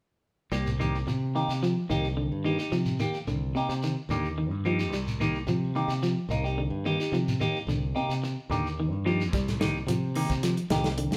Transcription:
0.52 fingered electric bass C2, clean electric guitar G3 A#3 G4, muted clean electric guitar stroke, shekere
0.67 shekere
0.79 clean electric guitar D#3 A#3 D#4 G4, shekere
0.95 shekere
1.07 fingered electric bass C3, muted clean electric guitar stroke, shekere
1.35 clean electric guitar D#3 A#3 D#4 G4, shekere
1.49 fingered electric bass C3, shekere
1.63 clean electric guitar F3, shekere
1.89 fingered electric bass C2, clean electric guitar D#3 A#3 D#4 G4, shekere
2.05 shekere
2.17 clean electric guitar D3
2.32 fingered electric bass G2
2.44 clean electric guitar D#3 A#3 D#4 G4, shekere
2.59 clean electric guitar D#4 G4, shekere
2.72 fingered electric bass C3, clean electric guitar F3, shekere
2.85 shekere
2.99 clean electric guitar D#3 A#3 G4, muted clean electric guitar stroke, shekere
3.14 shekere
3.27 fingered electric bass C2, clean electric guitar D3, shekere
3.55 clean electric guitar C3 A#3 D#4 G4, shekere
3.69 fingered electric bass C3, shekere
3.83 clean electric guitar D#3, shekere
4.09 fingered electric bass D#2, clean electric guitar D3 A#3 D#4 G4, shekere
4.24 shekere
4.38 clean electric guitar D#3
4.51 fingered electric bass G2
4.65 clean electric guitar F3 A#3 D#4 G4, shekere
4.79 clean electric guitar D#4 G4, shekere
4.92 fingered electric bass C2, clean electric guitar G3, shekere
5.07 shekere
5.20 clean electric guitar D#3 A#3 D#4 G4, shekere
5.35 shekere
5.47 fingered electric bass C3, clean electric guitar F3, shekere
5.75 clean electric guitar D#3 A#3 D#4 G4, shekere
5.88 fingered electric bass C3, shekere
6.03 clean electric guitar F3, shekere
6.29 fingered electric bass C2, clean electric guitar A#3 D#4, muted clean electric guitar stroke, shekere
6.44 clean electric guitar D#4 G4, shekere
6.58 clean electric guitar D3
6.70 fingered electric bass G2
6.85 clean electric guitar D#3 A#3 D#4 G4, shekere
7.00 clean electric guitar D#4 G4, shekere
7.12 fingered electric bass C3, clean electric guitar F3, shekere
7.28 shekere
7.40 clean electric guitar D#3 A#3 D#4 G4, shekere
7.56 shekere
7.67 fingered electric bass C2, clean electric guitar D3, shekere
7.95 clean electric guitar C3 A#3 D#4 G4, shekere
8.09 fingered electric bass C3, shekere
8.23 muted clean electric guitar stroke, shekere
8.50 fingered electric bass D#2, clean electric guitar D3 A#3 D#4 G4, shekere
8.66 shekere
8.80 clean electric guitar D#3
8.92 fingered electric bass G2
9.05 clean electric guitar F3 A#3 D#4 G4, shekere
9.21 shekere
9.33 fingered electric bass C2, clean electric guitar G3, kick, closed hi-hat, shekere
9.48 snare, closed hi-hat, shekere
9.60 clean electric guitar D#3 A#3 D#4 G4, snare, closed hi-hat, shekere
9.76 shekere
9.87 fingered electric bass C3, clean electric guitar F3, closed hi-hat, shekere
10.15 clean electric guitar D#3 A#3 D#4 G4, open hi-hat, shekere
10.29 fingered electric bass C3, kick, closed hi-hat, shekere
10.43 clean electric guitar F3, snare, closed hi-hat, shekere
10.57 closed hi-hat
10.70 fingered electric bass C2, clean electric guitar D#3 A#3 D#4 G4, snare, closed hi-hat, shekere
10.84 snare, closed hi-hat, shekere
10.98 clean electric guitar D3, closed hi-hat
11.11 fingered electric bass G2, snare, closed hi-hat

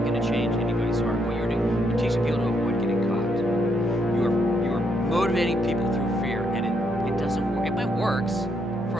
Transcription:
Already playing: synth drone A#1 A#2, analog synth pad A3 D4 B4 F#5
1.94 analog synth pad G3, singing bowl B4
3.44 analog synth pad G5

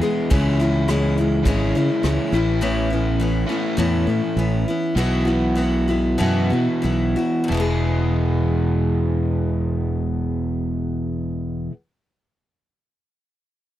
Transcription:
Already playing: overdriven electric guitar E3 G#3 B3 E4
0.01 steel-string acoustic guitar E3 G#3 B3 G#4, closed hi-hat
0.30 fingered electric bass C#2, steel-string acoustic guitar C#3 E3 G#3 C#4 E4, kick, closed hi-hat
0.60 steel-string acoustic guitar G#3 C#4 E4, closed hi-hat
0.88 steel-string acoustic guitar E3 G#3 C#4 E4, cross-stick, closed hi-hat
1.17 steel-string acoustic guitar G#3 C#4 E4, closed hi-hat
1.45 fingered electric bass G#1, steel-string acoustic guitar C#3 E3 G#3 C#4 E4, kick, closed hi-hat
1.75 fingered electric bass C#3, steel-string acoustic guitar G#3 C#4 E4, closed hi-hat
2.03 fingered electric bass C#2, steel-string acoustic guitar E3 G#3 C#4 E4, cross-stick, closed hi-hat
2.32 fingered electric bass A1, overdriven electric guitar A2 E3 A3, steel-string acoustic guitar C#4 E4, closed hi-hat
2.36 steel-string acoustic guitar B3
2.61 steel-string acoustic guitar A2 E3 B3 C#4 E4
2.90 steel-string acoustic guitar B3 C#4 E4
3.20 steel-string acoustic guitar E3 B3 C#4 E4
3.48 overdriven electric guitar A2 E3 A3, steel-string acoustic guitar B3 C#4 E4
3.77 fingered electric bass E2, steel-string acoustic guitar A2 E3 B3 C#4 E4
4.07 fingered electric bass A2, steel-string acoustic guitar B3 C#4 E4
4.36 fingered electric bass A1, steel-string acoustic guitar E3 B3 C#4 E4
4.68 steel-string acoustic guitar B3 C#4 E4
4.96 fingered electric bass B1, steel-string acoustic guitar B2 E3 B3 E4 F#4
5.25 steel-string acoustic guitar B3 E4 F#4
5.55 steel-string acoustic guitar E3 B3 E4 F#4
5.88 steel-string acoustic guitar B3 E4 F#4
6.18 fingered electric bass F#2, steel-string acoustic guitar B2 E3 B3 E4 F#4
6.50 fingered electric bass B2, steel-string acoustic guitar B3 E4 F#4
6.82 fingered electric bass B1, steel-string acoustic guitar E3 B3 E4 F#4
7.16 steel-string acoustic guitar B3 E4 F#4
7.44 steel-string acoustic guitar E2
7.48 fingered electric bass E1, overdriven electric guitar E2 B3, steel-string acoustic guitar B2 E3
7.52 steel-string acoustic guitar G#3, overdriven electric guitar E4
7.57 steel-string acoustic guitar B3 G#4

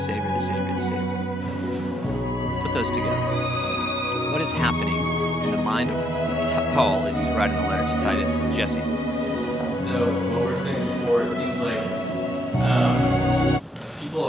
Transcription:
Already playing: grand piano F#2 C#3, cello section F#2, violin section B3 B4 G#5, viola section B4
0.14 violin section C#4
0.35 grand piano B3 C#4 F#4, violin section B3
0.56 violin section C#4
0.77 grand piano B3 C#4 F#4, violin section B3 F#5
1.00 violin section C#4
1.20 grand piano B3, violin section B3
1.41 violin section C#4
1.62 violin section B3, grand piano B3 C#4 F#4
1.83 violin section C#4
2.04 grand piano B1, cello section B2, violin section D#4 C#5 B5, viola section G#4
2.46 grand piano F#2, viola section F#4
2.88 grand piano C#4 D#4 F#4, viola section D#5
3.29 grand piano C#4 D#4 F#4, viola section B4, violin section D#6
3.73 grand piano C#4, viola section B4
4.14 grand piano C#4 D#4 F#4, viola section A#4
4.57 cello section E2, grand piano E2, viola section G#4, violin section G#4 C#6
5.00 grand piano B2
5.41 grand piano B3 D#4 G#4, violin section D#5
5.83 grand piano D#3 B3 G#4, viola section B4, violin section E5
6.28 grand piano B3, viola section C#5
6.71 grand piano D#3 B3 G#4, viola section B4
7.14 cello section D#2, grand piano D#2, violin section C#4 B4 F#5, viola section D#5
7.58 grand piano D#3
8.00 grand piano B3 C#4 F#4, violin section C#5
8.43 grand piano B3 C#4 F#4, viola section F#4, violin section D#5
8.90 grand piano B3, viola section G#4
9.36 grand piano B3 C#4 F#4, viola section B4
9.80 grand piano F#2, cello section F#2, viola section B4, violin section C#5
10.27 grand piano C#3
10.72 grand piano B3 C#4 F#4, violin section D#5
11.18 grand piano B3 C#4 F#4, violin section E5, viola section E5
11.63 grand piano B3, viola section C#5
12.09 grand piano B3 C#4 F#4, viola section C#5
12.53 grand piano B1, double bass section B1, cello section B2, french horn section D#3 C#4, viola section F#3 C#5, violin section F#5
12.75 viola section B3
12.97 grand piano F#2, viola section C#4
13.19 viola section D#4
13.40 viola section C#4, grand piano C#4 D#4 F#4

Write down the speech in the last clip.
Savior, the Savior, the Savior. Put those together. What is happening in the mind of Paul as he's writing the letter to Titus? Jesse. So what we we're saying before, it seems like um, people